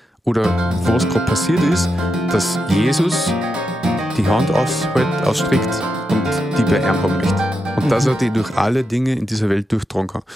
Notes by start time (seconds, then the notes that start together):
0.43 F2 F3 C4 E4 A4 C5 F5, pandeiro
0.57 A4 C5 F5, pandeiro
0.71 muted cavaquinho stroke, pandeiro
0.84 C4 E4 A4 C5 F5, pandeiro
0.99 C3 E4 A4 C5 F5, pandeiro
1.15 A4 C5 F5, pandeiro
1.28 C4 E4 A4 C5 F5, pandeiro
1.41 pandeiro
1.56 C3 F3 C4 E4 A4 C5 F5, pandeiro
1.71 F2 A4 C5 F5, pandeiro
1.84 muted cavaquinho stroke, pandeiro
1.98 C4 E4 A4 C5 F5, pandeiro
2.14 C3 F3, pandeiro
2.28 A4 C5 F5, pandeiro
2.41 C4 E4 A4 C5 F5, pandeiro
2.54 A4 C5 F5, pandeiro
2.70 D#3 C#4 D#4 G4 C5 C#5 D#5, pandeiro
2.85 G4 C#5 D#5, pandeiro
2.97 muted cavaquinho stroke, pandeiro
3.11 C#4 G4 C5 C#5 D#5, pandeiro
3.26 A#2 D#4 G4 C#5 D#5, pandeiro
3.41 G4 C#5 D#5, pandeiro
3.54 C#4 D#4 G4 C5 C#5 D#5, pandeiro
3.68 pandeiro
3.83 A#2 D#3 C#4 D#4 G4 C5 C#5 D#5, pandeiro
3.97 D#3 G4 C#5 D#5, pandeiro
4.10 muted cavaquinho stroke, pandeiro
4.24 C#4 G4 C5 C#5 D#5, pandeiro
4.39 A#2 D#3, pandeiro
4.54 G4 C#5 D#5, pandeiro
4.67 C#4 D#4 G4 C5 C#5 D#5, pandeiro
4.81 G4 C#5 D#5, pandeiro
4.96 D3 F3 C4 D4 E4 A4 C5 F5, pandeiro
5.11 A4 C5 F5, pandeiro
5.24 muted cavaquinho stroke, pandeiro
5.38 F3 C4 E4 A4 C5 F5, pandeiro
5.53 A2 D4 A4 C5 F5, pandeiro
5.68 A4 C5 F5, pandeiro
5.80 F3 C4 D4 E4 A4 C5 F5, pandeiro
5.94 pandeiro
6.09 A2 D3 F3 C4 D4 E4 A4 C5 F5, pandeiro
6.25 D3 A4 C5 F5, pandeiro
6.38 muted cavaquinho stroke, pandeiro
6.51 F3 C4 E4 A4 C5 F5, pandeiro
6.67 A2 D3, pandeiro
6.81 F3 C4 E4 A4 C5 F5, pandeiro
6.94 D4 A4 C5 F5, pandeiro
7.08 A4 C5 F5, pandeiro
7.23 G2 F3 A#3 D4 F4 A#4 D5 G5, pandeiro
7.38 A#4 D5 G5, pandeiro
7.52 muted cavaquinho stroke, pandeiro
7.65 F3 A#3 D4 A#4 D5 G5, pandeiro
7.80 D3 F4 A#4 D5 G5, pandeiro
7.95 F3 A#3 D4 A#4 D5 G5, pandeiro
8.08 F4 A#4 D5 G5, pandeiro
8.22 A#3 E4 A4, pandeiro
8.37 C3 E4 A#4 C5 E5, pandeiro
8.52 C3 A#4 C5 E5, pandeiro
8.65 muted cavaquinho stroke, pandeiro
8.78 A#3 E4 A4 A#4 C5 E5, pandeiro
8.94 G2 C4, pandeiro
9.09 A#3 E4 A4 A#4 C5 E5, pandeiro
9.22 E4 A#4 C5 E5, pandeiro
9.35 A#3 E4 A4 A#4 C5 E5, pandeiro